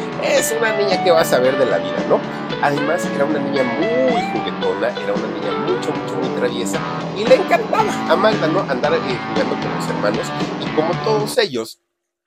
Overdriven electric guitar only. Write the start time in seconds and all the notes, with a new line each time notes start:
Already playing: E2 B2 E3
0.39 D3 A3 D4
1.45 D3 A3 D4
2.50 A2 E3 A3
3.56 A2 E3 A3
4.35 G2 D3 G3
5.42 G2 D3 G3
6.75 E2
7.02 E2
7.27 D3
7.54 E2
7.79 A2
8.32 D3
8.58 E2
8.85 G2
9.11 A2
9.63 E2
10.16 D3
10.42 E2
10.68 A2
10.93 D3
11.20 D3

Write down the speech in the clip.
es una niña que va a saber de la vida, ¿no? Además, era una niña muy juguetona, era una niña mucho, mucho, muy traviesa y le encantaba a Magda, ¿no? Andar eh, jugando con los hermanos y como todos ellos,